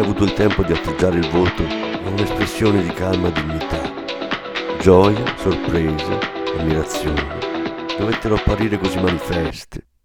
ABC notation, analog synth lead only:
X:1
M:4/4
L:1/8
Q:1/4=126
K:Edor
V:1 name="Analog synth lead"
C2 z3 A,3 | F4 E3 C- | C2 z3 C3 | G4 F3 E- |
E2 z3 C3 |]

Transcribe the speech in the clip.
avuto il tempo di atteggiare il volto a un'espressione di calma dignità. Gioia, sorpresa, ammirazione dovettero apparire così manifeste